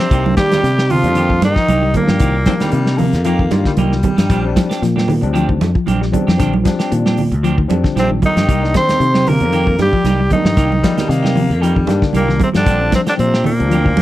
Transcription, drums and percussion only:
0.11 kick, closed hi-hat
0.26 high conga
0.37 kick, snare, closed hi-hat, high conga
0.52 snare, closed hi-hat, low conga
0.64 snare, closed hi-hat
0.79 snare
0.90 open hi-hat, low conga
1.04 closed hi-hat
1.15 closed hi-hat
1.30 kick
1.42 snare, closed hi-hat, high conga
1.56 kick, snare
1.68 closed hi-hat, high conga
1.94 kick, closed hi-hat, high conga, low conga
2.08 snare
2.20 kick, closed hi-hat
2.46 kick, snare, closed hi-hat, high conga
2.60 snare, closed hi-hat, low conga
2.72 closed hi-hat
2.86 snare
2.98 open hi-hat, low conga
3.13 snare, closed hi-hat
3.24 closed hi-hat
3.39 kick
3.51 snare, closed hi-hat, high conga
3.65 kick, snare
3.77 closed hi-hat, high conga
3.92 snare
4.03 kick, closed hi-hat, high conga, low conga
4.18 snare, closed hi-hat
4.30 kick, closed hi-hat
4.56 kick, snare, closed hi-hat, high conga
4.71 snare, closed hi-hat
4.83 snare, closed hi-hat
4.96 snare, high conga
5.08 open hi-hat, low conga
5.23 closed hi-hat
5.35 closed hi-hat
5.49 kick
5.61 snare, closed hi-hat, high conga
5.75 kick
5.87 closed hi-hat, high conga
6.02 snare
6.13 kick, closed hi-hat, high conga, low conga
6.28 snare, high conga
6.40 kick, snare, closed hi-hat
6.53 high conga
6.65 kick, snare, closed hi-hat, high conga
6.80 snare, closed hi-hat
6.92 closed hi-hat
7.06 snare, high conga
7.17 open hi-hat, low conga
7.32 closed hi-hat
7.44 closed hi-hat
7.58 kick
7.70 closed hi-hat, high conga
7.84 kick, snare
7.97 snare, closed hi-hat, high conga
8.22 kick, closed hi-hat, high conga, low conga
8.37 snare, closed hi-hat, high conga
8.49 kick, closed hi-hat
8.64 snare
8.74 kick, snare, closed hi-hat, high conga
8.89 snare, closed hi-hat, low conga
9.01 closed hi-hat
9.15 snare, high conga
9.27 open hi-hat, low conga
9.40 closed hi-hat
9.53 closed hi-hat
9.67 kick
9.79 snare, closed hi-hat, high conga
9.93 kick
10.05 snare, closed hi-hat, high conga
10.30 kick, closed hi-hat, high conga, low conga
10.45 snare, high conga
10.57 kick, snare, closed hi-hat
10.72 high conga
10.84 kick, snare, closed hi-hat, high conga
10.97 snare, closed hi-hat, low conga
11.11 snare, closed hi-hat
11.24 snare, high conga
11.36 open hi-hat, low conga
11.51 closed hi-hat
11.63 closed hi-hat
11.76 kick
11.87 snare, closed hi-hat, high conga
12.02 kick, snare
12.13 closed hi-hat, high conga
12.29 snare
12.40 kick, closed hi-hat, high conga, low conga
12.54 snare, closed hi-hat
12.66 kick, closed hi-hat
12.92 kick, snare, closed hi-hat, high conga
13.07 snare, closed hi-hat
13.19 closed hi-hat
13.34 snare
13.44 open hi-hat, low conga
13.60 closed hi-hat
13.71 closed hi-hat
13.86 kick
13.97 high conga

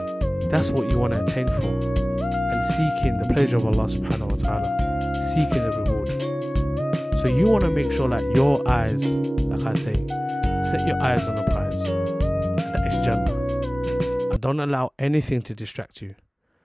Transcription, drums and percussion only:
0.07 closed hi-hat
0.21 kick, closed hi-hat
0.41 closed hi-hat
0.55 closed hi-hat
0.76 closed hi-hat
0.91 kick, closed hi-hat
1.12 closed hi-hat
1.28 snare
1.47 kick, closed hi-hat
1.61 closed hi-hat
1.81 closed hi-hat
1.96 kick, closed hi-hat
2.18 closed hi-hat
2.31 closed hi-hat
2.52 closed hi-hat
2.70 snare
2.89 closed hi-hat
3.03 kick, closed hi-hat
3.23 closed hi-hat
3.37 closed hi-hat
3.59 closed hi-hat
3.73 kick, closed hi-hat
3.94 closed hi-hat
4.10 snare
4.30 kick, closed hi-hat
4.43 kick, closed hi-hat
4.64 closed hi-hat
4.79 kick, closed hi-hat
5.01 closed hi-hat
5.14 closed hi-hat
5.36 snare, closed hi-hat
5.52 snare
5.72 closed hi-hat
5.86 kick, closed hi-hat
6.06 snare, closed hi-hat
6.20 closed hi-hat
6.42 closed hi-hat
6.55 kick, closed hi-hat
6.77 closed hi-hat
6.93 snare
7.12 kick, closed hi-hat
7.26 closed hi-hat
7.46 closed hi-hat
7.61 kick, closed hi-hat
7.83 closed hi-hat
7.96 closed hi-hat
8.18 closed hi-hat
8.35 snare
8.55 closed hi-hat
8.68 kick, closed hi-hat
8.88 closed hi-hat
9.02 closed hi-hat
9.24 closed hi-hat
9.38 kick, closed hi-hat
9.59 closed hi-hat
9.75 snare
9.94 kick, closed hi-hat
10.08 closed hi-hat
10.29 closed hi-hat
10.43 kick, closed hi-hat
10.65 closed hi-hat
10.79 closed hi-hat
11.00 snare, closed hi-hat
11.17 snare
11.37 closed hi-hat
11.51 kick, closed hi-hat
11.71 closed hi-hat
11.85 closed hi-hat
12.06 closed hi-hat
12.21 kick, closed hi-hat
12.42 closed hi-hat
12.58 snare
12.77 kick, closed hi-hat
12.92 closed hi-hat
13.12 closed hi-hat
13.27 kick, closed hi-hat
13.49 closed hi-hat
13.62 closed hi-hat
13.83 snare, closed hi-hat
14.00 snare
14.19 closed hi-hat
14.33 kick, closed hi-hat

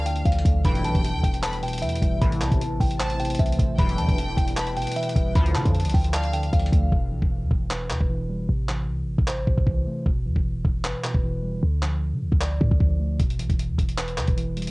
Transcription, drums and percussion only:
0.06 closed hi-hat
0.16 closed hi-hat
0.25 kick, closed hi-hat
0.32 closed hi-hat
0.39 closed hi-hat
0.45 kick, closed hi-hat
0.65 kick, closed hi-hat
0.75 closed hi-hat
0.84 closed hi-hat
0.95 kick, closed hi-hat
1.05 closed hi-hat
1.23 kick, closed hi-hat
1.34 closed hi-hat
1.43 clap, closed hi-hat
1.53 closed hi-hat
1.63 closed hi-hat
1.68 closed hi-hat
1.73 closed hi-hat
1.78 closed hi-hat
1.82 closed hi-hat
1.89 closed hi-hat
1.96 closed hi-hat
2.02 kick, closed hi-hat
2.22 kick, closed hi-hat
2.32 closed hi-hat
2.41 clap, closed hi-hat
2.52 kick, closed hi-hat
2.61 closed hi-hat
2.80 kick, open hi-hat
2.91 closed hi-hat
3.00 clap, closed hi-hat
3.10 closed hi-hat
3.20 closed hi-hat
3.25 closed hi-hat
3.30 closed hi-hat
3.35 closed hi-hat
3.39 kick, closed hi-hat
3.46 closed hi-hat
3.52 closed hi-hat
3.59 kick, closed hi-hat
3.78 kick, closed hi-hat
3.89 closed hi-hat
3.98 closed hi-hat
4.08 kick, closed hi-hat
4.18 closed hi-hat
4.37 kick, closed hi-hat
4.48 closed hi-hat
4.57 clap, closed hi-hat
4.67 closed hi-hat
4.77 closed hi-hat
4.82 closed hi-hat
4.87 closed hi-hat
4.92 closed hi-hat
4.96 closed hi-hat
5.03 closed hi-hat
5.09 closed hi-hat
5.16 kick, closed hi-hat
5.35 kick, closed hi-hat
5.46 closed hi-hat
5.55 clap, closed hi-hat
5.65 kick, closed hi-hat
5.75 closed hi-hat
5.80 closed hi-hat
5.85 closed hi-hat
5.90 closed hi-hat
5.94 kick, open hi-hat
6.04 closed hi-hat
6.14 clap, closed hi-hat
6.24 closed hi-hat
6.33 closed hi-hat
6.43 closed hi-hat
6.53 kick, closed hi-hat
6.59 closed hi-hat
6.66 closed hi-hat
6.73 kick, closed hi-hat
6.92 kick
7.22 kick
7.51 kick
7.71 clap
7.90 clap
8.01 kick
8.69 clap
9.18 kick
9.28 clap
9.47 kick
9.58 kick
9.67 kick
10.06 kick
10.36 kick
10.65 kick
10.84 clap
11.04 clap
11.14 kick
11.82 clap
12.32 kick
12.41 clap
12.61 kick
12.71 kick
12.80 kick
13.20 kick, closed hi-hat
13.30 closed hi-hat
13.39 closed hi-hat
13.50 kick, closed hi-hat
13.59 closed hi-hat
13.78 kick, closed hi-hat
13.89 closed hi-hat
13.98 clap, closed hi-hat
14.08 closed hi-hat
14.18 clap
14.27 kick, closed hi-hat
14.38 closed hi-hat
14.57 closed hi-hat
14.62 closed hi-hat

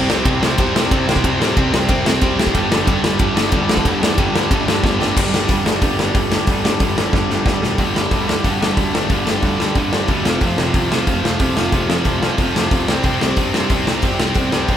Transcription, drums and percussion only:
0.10 snare
0.25 kick, ride
0.43 snare
0.58 kick, ride
0.76 snare
0.91 kick, ride
1.09 snare
1.16 kick
1.24 kick, ride
1.42 snare
1.57 kick, ride
1.74 snare
1.89 kick, ride
2.06 snare
2.21 kick, ride
2.39 snare
2.47 kick
2.55 kick, ride
2.72 snare
2.87 kick, ride
3.04 snare
3.19 kick, ride
3.37 snare
3.52 kick, ride
3.69 snare
3.77 kick
3.85 kick, ride
4.03 snare
4.18 kick, ride
4.36 snare
4.51 kick, ride
4.68 snare
4.84 kick, snare
5.02 snare
5.17 kick, crash
5.34 snare
5.49 kick, open hi-hat
5.66 snare
5.82 kick, open hi-hat
5.99 snare
6.15 kick, open hi-hat
6.32 snare
6.47 kick, open hi-hat
6.65 snare
6.80 kick, open hi-hat
6.98 snare
7.13 kick, snare
7.30 snare
7.46 kick, snare
7.63 snare
7.78 kick, open hi-hat
7.96 snare
8.11 kick, open hi-hat
8.29 snare
8.44 kick, open hi-hat
8.63 snare
8.77 kick, open hi-hat
8.95 snare
9.10 kick, open hi-hat
9.27 snare
9.43 kick, open hi-hat
9.60 snare
9.75 kick, open hi-hat
9.93 snare
10.08 kick, open hi-hat
10.25 snare
10.41 kick, open hi-hat
10.58 snare
10.74 kick, open hi-hat
10.92 snare
11.07 kick, open hi-hat
11.25 snare
11.39 kick, open hi-hat
11.57 snare
11.72 kick, open hi-hat
11.90 snare
12.05 kick, open hi-hat
12.23 snare
12.38 kick, open hi-hat
12.56 snare
12.71 kick, open hi-hat
12.88 snare
13.04 kick, open hi-hat
13.21 snare
13.37 kick, open hi-hat
13.54 snare
13.70 kick, open hi-hat
13.87 snare
14.02 kick, open hi-hat
14.20 snare
14.35 kick, open hi-hat
14.52 snare
14.68 kick, open hi-hat

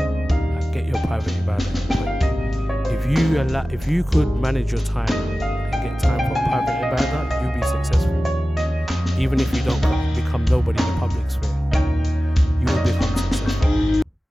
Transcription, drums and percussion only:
0.30 kick, closed hi-hat
0.61 closed hi-hat
0.94 snare, closed hi-hat
1.27 snare
1.59 snare
1.74 snare
1.90 snare
2.21 kick, closed hi-hat
2.53 closed hi-hat
2.85 closed hi-hat
3.16 snare, clap, closed hi-hat
3.49 closed hi-hat
3.82 closed hi-hat
4.12 kick, closed hi-hat
4.45 closed hi-hat
4.77 snare, closed hi-hat
5.08 snare, clap, closed hi-hat
5.40 closed hi-hat
5.73 closed hi-hat
6.03 kick, closed hi-hat
6.35 closed hi-hat
6.68 closed hi-hat
6.98 snare, clap, closed hi-hat
7.31 closed hi-hat
7.63 closed hi-hat
7.93 kick, closed hi-hat
8.25 closed hi-hat
8.57 snare, closed hi-hat
8.88 snare, clap
9.06 snare
9.37 snare
9.53 snare
9.68 snare
9.83 kick, crash
10.15 closed hi-hat
10.47 kick, closed hi-hat
10.78 snare, clap, closed hi-hat
11.10 closed hi-hat
11.43 closed hi-hat
11.73 kick, closed hi-hat
12.05 closed hi-hat
12.36 kick, snare, closed hi-hat
12.68 snare, clap
12.85 snare
13.01 snare
13.16 snare
13.31 snare
13.48 snare
13.62 kick, crash
13.94 closed hi-hat

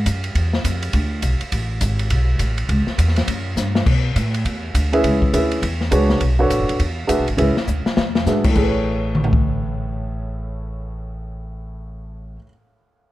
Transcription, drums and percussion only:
0.06 kick, hi-hat pedal, ride
0.24 ride
0.35 kick, ride
0.53 snare
0.65 kick, hi-hat pedal, ride
0.82 ride
0.93 kick, ride
1.22 kick, hi-hat pedal, ride
1.41 ride
1.52 kick, ride
1.81 kick, hi-hat pedal, ride
1.99 ride
2.10 kick, ride
2.39 kick, hi-hat pedal, ride
2.58 ride
2.69 kick, ride
2.87 snare
2.98 kick, hi-hat pedal, ride
3.08 snare
3.16 snare, ride
3.28 kick, ride
3.57 snare, hi-hat pedal
3.75 snare
3.86 kick, crash
4.16 kick, hi-hat pedal, ride
4.34 ride
4.45 kick, ride
4.74 kick, hi-hat pedal, ride
4.93 ride
5.04 kick, ride
5.22 kick
5.33 kick, hi-hat pedal, ride
5.51 ride
5.62 kick, ride
5.81 snare
5.92 kick, hi-hat pedal, ride
6.09 snare
6.21 kick, ride
6.50 kick, hi-hat pedal, ride
6.69 ride
6.80 kick, ride
7.09 kick, hi-hat pedal, ride
7.28 ride
7.38 kick, ride
7.57 snare
7.68 hi-hat pedal
7.86 snare
7.97 snare
8.15 snare
8.26 snare, hi-hat pedal
8.44 kick, crash
8.55 kick, crash
9.15 mid tom
9.24 floor tom
9.33 kick

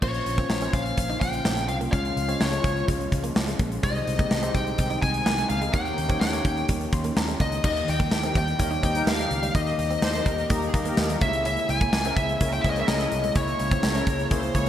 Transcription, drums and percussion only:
0.02 kick, crash
0.14 closed hi-hat
0.26 closed hi-hat
0.38 kick, closed hi-hat
0.50 snare
0.61 closed hi-hat
0.73 kick, closed hi-hat
0.86 closed hi-hat
0.97 kick, closed hi-hat
1.09 closed hi-hat
1.21 kick, closed hi-hat
1.33 closed hi-hat
1.45 snare
1.57 closed hi-hat
1.69 closed hi-hat
1.81 closed hi-hat
1.93 kick, closed hi-hat
2.05 closed hi-hat
2.17 closed hi-hat
2.29 closed hi-hat
2.41 snare
2.53 closed hi-hat
2.64 kick, closed hi-hat
2.77 closed hi-hat
2.88 kick, closed hi-hat
3.01 closed hi-hat
3.12 kick, closed hi-hat
3.24 closed hi-hat
3.36 snare
3.48 closed hi-hat
3.59 kick, closed hi-hat
3.72 closed hi-hat
3.83 kick, closed hi-hat
3.95 closed hi-hat
4.07 closed hi-hat
4.19 kick, closed hi-hat
4.31 snare
4.43 closed hi-hat
4.55 kick, closed hi-hat
4.67 closed hi-hat
4.78 kick, closed hi-hat
4.90 closed hi-hat
5.02 kick, closed hi-hat
5.14 closed hi-hat
5.26 snare
5.38 closed hi-hat
5.50 closed hi-hat
5.62 closed hi-hat
5.73 kick, closed hi-hat
5.86 closed hi-hat
5.98 closed hi-hat
6.09 kick, closed hi-hat
6.21 snare
6.33 closed hi-hat
6.45 kick, closed hi-hat
6.57 closed hi-hat
6.69 kick, closed hi-hat
6.81 closed hi-hat
6.93 kick, closed hi-hat
7.04 closed hi-hat
7.17 snare
7.28 closed hi-hat
7.40 kick, closed hi-hat
7.52 closed hi-hat
7.64 kick, crash
7.76 closed hi-hat
7.88 closed hi-hat
8.00 kick, closed hi-hat
8.11 snare, tambourine
8.23 closed hi-hat
8.35 kick, closed hi-hat
8.48 closed hi-hat
8.59 kick, closed hi-hat
8.71 closed hi-hat
8.83 kick, closed hi-hat
8.95 closed hi-hat
9.07 snare, tambourine
9.19 closed hi-hat
9.31 closed hi-hat
9.43 closed hi-hat
9.55 kick, closed hi-hat
9.67 closed hi-hat
9.79 closed hi-hat
9.90 closed hi-hat
10.02 snare, tambourine
10.14 closed hi-hat
10.26 kick, closed hi-hat
10.38 closed hi-hat
10.50 kick, closed hi-hat
10.62 closed hi-hat
10.74 kick, closed hi-hat
10.85 closed hi-hat
10.97 snare, tambourine
11.10 closed hi-hat
11.21 kick, closed hi-hat
11.33 closed hi-hat
11.45 closed hi-hat
11.57 closed hi-hat
11.69 closed hi-hat
11.81 kick, closed hi-hat
11.93 snare, tambourine
12.05 closed hi-hat
12.17 kick, closed hi-hat
12.29 closed hi-hat
12.41 kick, closed hi-hat
12.53 closed hi-hat
12.64 kick, closed hi-hat
12.76 closed hi-hat
12.88 snare, tambourine
13.00 closed hi-hat
13.12 closed hi-hat
13.24 closed hi-hat
13.35 kick, closed hi-hat
13.48 closed hi-hat
13.59 closed hi-hat
13.71 kick, closed hi-hat
13.83 snare, tambourine
13.95 closed hi-hat
14.07 kick, closed hi-hat
14.19 closed hi-hat
14.31 kick, closed hi-hat
14.43 closed hi-hat
14.55 kick, closed hi-hat

